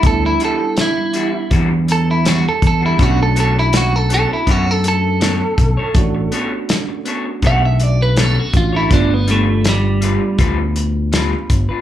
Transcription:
<<
  \new Staff \with { instrumentName = "Clean electric guitar" } { \time 4/4 \key b \minor \tempo 4 = 81 a'16 e'16 a'8 e'4 r8 a'16 e'16 fis'16 a'16 a'16 e'16 | fis'16 a'16 a'16 e'16 fis'16 a'16 a'16 e'16 fis'16 a'16 a'4.~ | a'4. r8 fis''16 e''16 d''16 b'16 a'16 fis'16 eis'16 e'16 | d'16 b16 a8 g4 r2 | }
  \new Staff \with { instrumentName = "Clean electric guitar" } { \time 4/4 \key b \minor r8 <e g d' fis'>16 r8. <e g d' fis'>16 r16 <e g d' fis'>16 r8. <e g d' fis'>16 r8 <g d' fis'>16 | <b d' a' cis''>16 r16 <b d' a' cis''>16 r8. <b d' a' cis''>16 r16 <b d' a' cis''>16 r8. <b d' a' cis''>16 r8 <d' a' cis''>16 | r8 <b d' a' cis''>16 r8. <b d' a' cis''>16 r16 <b d' a' cis''>16 r8. <b d' a' cis''>16 r8 <d' a' cis''>16 | <g d' f' b'>16 r16 <g d' f' b'>16 r8. <g d' f' b'>16 r16 <g d' f' b'>16 r8. <g d' f' b'>16 r8 <d' f' b'>16 | }
  \new Staff \with { instrumentName = "Tine electric piano" } { \time 4/4 \key b \minor <g b d' e'>1 | <a cis' d' fis'>1 | <a cis' d' fis'>2.~ <a cis' d' fis'>8 <a cis' d' fis'>8 | <a b d' f'>1 | }
  \new Staff \with { instrumentName = "Fingered electric bass" } { \clef bass \time 4/4 \key b \minor d,8 r4. e,4. e,8 | b,,2 fis,4. b,,16 r16 | a,,8 r4. b,,4. a,,8 | g,,2 d,4. g,,16 r16 | }
  \new DrumStaff \with { instrumentName = "Drums" } \drummode { \time 4/4 <hh bd>8 hh8 <hh sn>8 hh8 <hh bd>8 hh8 <hh sn>8 <hh bd>8 | <hh bd>8 hh8 <hh sn>8 hh8 <hh bd>8 hh8 <hh sn>8 <hh bd>8 | <hh bd>8 hh8 <hh sn>8 hh8 <hh bd>8 hh8 <hh sn>8 <hh bd>8 | <hh bd>8 hh8 <hh sn>8 hh8 <hh bd>8 hh8 <hh sn>8 <hh bd>8 | }
>>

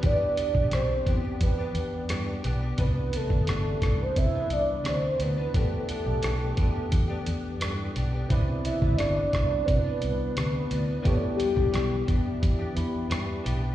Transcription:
<<
  \new Staff \with { instrumentName = "Soft synth lead" } { \time 4/4 \key e \phrygian \tempo 4 = 87 d''4 c''4 b'4. r8 | b'8 a'4~ a'16 c''16 e''8 d''8 c''8 b'8 | a'2.~ a'8 r8 | r8 e''8 d''4 b'2 |
a'8 g'4 r2 r8 | }
  \new Staff \with { instrumentName = "Synth keys" } { \time 4/4 \key e \phrygian r1 | r1 | r1 | <c' e' b' d''>1 |
<b e' g' des'' d''>2~ <b e' g' des'' d''>8 <b e' g' b'>4. | }
  \new Staff \with { instrumentName = "Clean electric guitar" } { \time 4/4 \key e \phrygian <e b d' g'>8 <e b d' g'>16 <b d' g'>16 <e d' g'>8 <e b d' g'>16 <b d' g'>8 <b d' g'>8. <e b d' g'>16 <b d' g'>16 <e b d' g'>16 <b d' g'>16 | <c e b d'>8 <c e b d'>16 <e b d'>16 <c e b d'>8 <c e b d'>8. <e b d'>8. <c e b d'>16 <e b d'>16 <c e b d'>16 <e b d'>16 | <e b d' g'>8 <e b d' g'>16 <b d' g'>16 <e b d' g'>8 <e b d' g'>16 <b d' g'>8 <b d' g'>8. <e b d' g'>8 <e b d' g'>16 <b d' g'>16 | <c e b d'>8 <c e b d'>16 <e b d'>16 <c e b d'>8 <c e b d'>8. <e b d'>8. <c e b d'>8 <c e b d'>16 <e b d'>16 |
<e b d' g'>8 <e b d' g'>16 <b d' g'>16 <e b d' g'>8 <e b d' g'>8. <b d' g'>8. <e b d' g'>16 <b d' g'>16 <e b d' g'>16 <b d' g'>16 | }
  \new Staff \with { instrumentName = "Fingered electric bass" } { \clef bass \time 4/4 \key e \phrygian e,8. b,,16 b,,8 e,8 e8 e,8 g,8 b,,8 | c,8. d,16 g,,8 c,8 c8 c,8 d,8 d,8 | e,8. b,,16 b,,8 e,8 e8 e,8 g,8 b,,8 | c,8. d,16 g,,8 c,8 c8 c,8 d,8 d,8 |
e,8. b,,16 b,,8 e,8 e8 e,8 g,8 b,,8 | }
  \new DrumStaff \with { instrumentName = "Drums" } \drummode { \time 4/4 <hh bd>8 hh16 bd16 <hh ss>8 <hh bd>8 <hh bd>8 hh8 <hh ss>8 hh8 | <hh bd>8 hh16 bd16 <hh ss>8 <hh bd ss>8 <hh bd>8 hh8 <hh ss>8 hh8 | <hh bd>8 hh8 <hh ss>8 <hh bd>8 <hh bd>8 hh8 <hh ss>8 hh8 | <hh bd>8 hh16 bd16 <hh ss>8 <hh bd ss>8 <hh bd>8 hh8 <hh ss>8 hh8 |
<hh bd>8 hh16 bd16 <hh ss>8 <hh bd>8 <hh bd>8 hh8 <hh ss>8 hh8 | }
>>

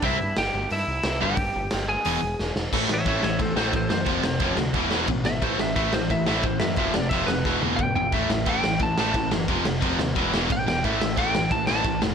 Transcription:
<<
  \new Staff \with { instrumentName = "Lead electric guitar" } { \time 4/4 \key e \mixolydian \tempo 4 = 178 <e' e''>4 <g' g''>4 <e' e''>4. <g' g''>8~ | <g' g''>4. <gis' gis''>2 r8 | r8 <cis'' e''>8 <cis'' e''>8 <cis'' e''>8 <a' c''>8 <a' c''>8 <a' c''>8 c''8~ | c''4. r2 e''8 |
c''8 e''8 e''8 c''8 e''8 e''8 c''8 e''8 | e''8 d''8 e''8 b'4 r8 g''8 g''8 | e''4 g''4 a''8 a''4 r8 | r2. g''8 g''8 |
e''4 g''4 a''8 a''4 r8 | }
  \new Staff \with { instrumentName = "Distorted electric guitar" } { \clef bass \time 4/4 \key e \mixolydian <c g c'>8 r2. <g, d g>8 | r2 <e, b, e>8 r4. | <a, e a>8 <a, e>8 <a, e a>8 <a, e>8 <a, e>8 <a, e a>8 <a, e>8 <a, e>8 | <f, c f>8 <f, c>8 <f, c f>8 <f, c>8 <e, b, e>8 <e, b, e>8 <e, b,>8 <e, b,>8 |
<a, e a>8 <a, e>8 <a, e a>8 <a, e>8 <a, e>8 <a, e a>8 <a, e>8 <a, e>8 | <f, c f>8 <f, c>8 <f, c f>8 <f, c>8 <e, b, e>8 <e, b, e>8 <e, b,>8 <e, b,>8 | <a, e a>8 <a, e>8 <a, e a>8 <a, e>8 <a, e>8 <a, e a>8 <a, e>8 <a, e>8 | <f, c f>8 <f, c>8 <f, c f>8 <f, c>8 <e, b, e>8 <e, b, e>8 <e, b,>8 <e, b,>8 |
<a, e a>8 <a, e>8 <a, e a>8 <a, e>8 <a, e>8 <a, e a>8 <a, e>8 <a, e>8 | }
  \new Staff \with { instrumentName = "Overdriven electric guitar" } { \clef bass \time 4/4 \key e \mixolydian <c g c'>8 r2. <g, d g>8 | r2 <e, b, e>8 r4. | <a, e a>8 <a, e>8 <a, e a>8 <a, e>8 <a, e>8 <a, e a>8 <a, e>8 <a, e>8 | <f, c f>8 <f, c>8 <f, c f>8 <f, c>8 <e, b, e>8 <e, b, e>8 <e, b,>8 <e, b,>8 |
<a, e a>8 <a, e>8 <a, e a>8 <a, e>8 <a, e>8 <a, e a>8 <a, e>8 <a, e>8 | <f, c f>8 <f, c>8 <f, c f>8 <f, c>8 <e, b, e>8 <e, b, e>8 <e, b,>8 <e, b,>8 | <a, e a>8 <a, e>8 <a, e a>8 <a, e>8 <a, e>8 <a, e a>8 <a, e>8 <a, e>8 | <f, c f>8 <f, c>8 <f, c f>8 <f, c>8 <e, b, e>8 <e, b, e>8 <e, b,>8 <e, b,>8 |
<a, e a>8 <a, e>8 <a, e a>8 <a, e>8 <a, e>8 <a, e a>8 <a, e>8 <a, e>8 | }
  \new Staff \with { instrumentName = "Picked electric bass" } { \clef bass \time 4/4 \key e \mixolydian c,8 g,8 g,,8 g,,8 g,8 c,8 c,8 g,,8 | g,,8 g,,8 g,,4 e,,8 e,,8 e,,8 e,,8 | a,,8 a,,8 a,,8 a,,8 a,,8 a,,8 a,,8 fis,8 | f,,8 f,,8 f,,8 d,8 e,,8 e,,8 a,,8 gis,,8 |
a,,8 a,,8 a,,8 a,,8 a,,8 a,,8 a,,8 fis,8 | f,,8 f,,8 f,,8 f,,8 e,,8 e,,8 a,,8 e,,8 | a,,8 a,,8 a,,8 a,,8 a,,8 a,,8 a,,8 fis,,8 | f,,8 f,,8 f,,8 dis,8 e,,8 e,,8 a,,8 e,,8 |
a,,8 a,,8 a,,8 a,,8 a,,8 a,,8 a,,8 e,,8 | }
  \new DrumStaff \with { instrumentName = "Drums" } \drummode { \time 4/4 <hho bd>4 <hho sn>4 hho4 <hho sn>4 | <hho bd>4 <hho sn>4 hho4 sn8 sn8 | <cymc bd>8 sn8 <cymc bd>8 sn8 <cymc bd>8 sn8 <cymc bd>8 sn8 | <cymc bd>8 sn8 <cymc bd>8 sn8 <cymc bd>8 sn8 <cymc bd>8 sn8 |
<cymc bd>8 sn8 <cymc bd>8 sn8 <cymc bd>8 sn8 <cymc bd>8 sn8 | <cymc bd>8 sn8 <cymc bd>8 sn8 <bd sn>8 tommh8 <bd toml>8 tomfh8 | <cymc bd>8 sn8 <cymc bd>8 sn8 <cymc bd>8 sn8 <cymc bd>8 sn8 | <cymc bd>8 sn8 <cymc bd>8 sn8 <cymc bd>8 sn8 <cymc bd>8 sn8 |
<cymc bd>8 sn8 <cymc bd>8 sn8 <cymc bd>8 sn8 <cymc bd>8 sn8 | }
>>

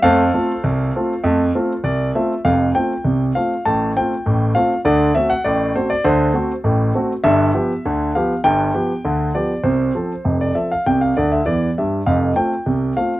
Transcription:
<<
  \new Staff \with { instrumentName = "Grand piano" } { \time 2/4 \key f \major \tempo 4 = 100 <a' c'' f''>2~ | <a' c'' f''>4 d''8 e''8 | f''8 g''4 f''8 | a''8 g''4 f''8 |
d''8 e''16 fis''16 d''8 c''16 d''16 | c''4 r4 | e''4. f''8 | g''4. d''8 |
c''4~ c''16 d''16 e''16 f''16 | g''16 f''16 d''16 e''16 d''8 e''8 | f''8 g''4 f''8 | }
  \new Staff \with { instrumentName = "Grand piano" } { \time 2/4 \key f \major <f, a>8 <a c' f'>8 c,8 <a c' f'>8 | <f, a>8 <a c' f'>8 c,8 <a c' f'>8 | <f,, f,>8 <a c' f'>8 <c, c>8 <a c' f'>8 | <a,, a,>8 <a c' f'>8 <a,, a,>8 <a c' f'>8 |
<d, d>8 <a c' fis'>8 <a,, a,>8 <a c' fis'>8 | <d, d>8 <a c' fis'>8 <a,, a,>8 <a c' fis'>8 | <g,, g,>8 <f b g'>8 <d, d>8 <f b g'>8 | <g,, g,>8 <f b g'>8 <d, d>8 <f b g'>8 |
<c, c>8 <f c' a'>8 <f,, f,>8 <f c' a'>8 | <c, c>8 <d, d>8 <e, e>8 <g, g>8 | <f,, f,>8 <a c' f'>8 <c, c>8 <a c' f'>8 | }
>>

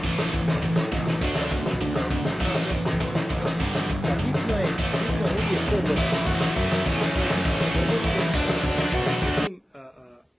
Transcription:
<<
  \new Staff \with { instrumentName = "Overdriven electric guitar" } { \time 4/4 \key a \major \tempo 4 = 202 r1 | r1 | r1 | r1 |
r1 | <e' e''>4 <fis' fis''>4 <e' e''>4 <cis' cis''>8 <cis' cis''>8~ | <cis' cis''>2~ <cis' cis''>8 r8 <e' e''>4 | <d' d''>4 <d' d''>4 <fis' fis''>4 <fis' fis''>4 | }
  \new Staff \with { instrumentName = "Distorted electric guitar" } { \clef bass \time 4/4 \key a \major <a, e a>4 <a, e>8 r8 <a, e>8 r8 <a, e>8 r8 | <d a d'>4 <d a>8 r8 <d a>8 r8 <d a>8 r8 | <a, e a>4 <a, e>8 r8 <a, e>8 r8 <a, e>8 r8 | <g, d g>4 <g, d>8 r8 <g, d>8 r8 <g, d>8 r8 |
<a, e a>4 <a, e>8 r8 <e, b, e>4 <e, b,>8 r8 | <a, e a>4. <a, e a>4. <a, e a>4 | <a, e a>4. <a, e a>4. <a, e a>4 | <d a d'>4. <d a d'>4. <d a d'>4 | }
  \new Staff \with { instrumentName = "Picked electric bass" } { \clef bass \time 4/4 \key a \major a,,8 a,,8 a,,8 a,,8 a,,8 a,8 a,,8 a,,8 | d,8 d,8 d,8 b,8 d,8 d,8 d,8 gis,,8 | a,,8 a,,8 a,,8 a,,8 a,,8 a,8 a,,8 a,,8 | g,,8 g,,8 g,,8 e,8 g,,8 g,,8 g,,8 a,,8 |
a,,8 a,,8 a,,8 fis,,8 e,,8 e,8 e,,8 b,,8 | a,,8 a,,8 a,,4 fis,8 fis,8 a,,4 | a,,8 fis,8 a,,8 a,,8 e,8 a,,8 a,,8 a,,8 | d,8 d,8 d,4 b,8 b,8 d,4 | }
  \new DrumStaff \with { instrumentName = "Drums" } \drummode { \time 4/4 <hho bd>8 sn8 <hho bd>8 sn16 bd16 <hho bd>8 sn8 <bd sn>8 sn8 | <hho bd>8 sn8 <hho bd>8 sn16 bd16 <hho bd>8 sn8 <hho bd>8 sn8 | <hho bd>8 sn8 <hho bd>8 sn16 bd16 <hho bd>8 sn8 <hho bd>8 sn8 | <hho bd>8 sn8 <hho bd>8 sn16 bd16 <hho bd>8 sn8 <hho bd>8 sn8 |
<hho bd>8 sn8 <hho bd>8 sn16 bd16 <bd sn>8 sn8 <bd sn>8 sn8 | <cymc bd>8 sn8 <bd cymr>8 sn8 <bd cymr>8 sn8 <bd cymr>8 sn8 | <bd cymr>8 sn8 <bd cymr>8 sn8 <bd cymr>8 sn8 <bd cymr>8 sn8 | <cymc bd>8 sn8 <bd cymr>8 sn8 <bd cymr>8 sn8 <bd cymr>8 sn8 | }
>>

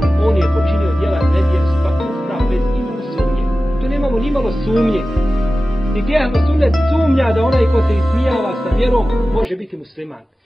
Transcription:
<<
  \new Staff \with { instrumentName = "Synth keys" } { \time 4/4 \key ees \lydian \tempo 4 = 76 << { <d' d''>8 <e' e''>4 <c' c''>4 <bes bes'>8 <b b'>4 | <c' c''>2 <ees' ees''>4. r8 | <d' d''>8 <e' e''>4 <c' c''>4 <b b'>4 <bes bes'>8 | } \\ { <f c' e'>8 r2 r8 <gis cis' fis'>8 r8 | <g c' f'>4. r4 <g c' f'>8 r4 | <c' e' f'>2. <gis cis' fis'>4 | } >> }
  \new Staff \with { instrumentName = "Ambient pad" } { \clef bass \time 4/4 \key ees \lydian <d f c' e'>2. <cis fis gis b e'>4 | <c g bes ees'>1 | <c a d' e''>2. <b, cis fis gis e'>4 | }
  \new Staff \with { instrumentName = "808-style bass" } { \clef bass \time 4/4 \key ees \lydian d,4. d,4 r8 e,,8 r8 | ees,,2~ ees,,8 ees,,4. | d,8. e,8. d,4 r8 e,,4 | }
>>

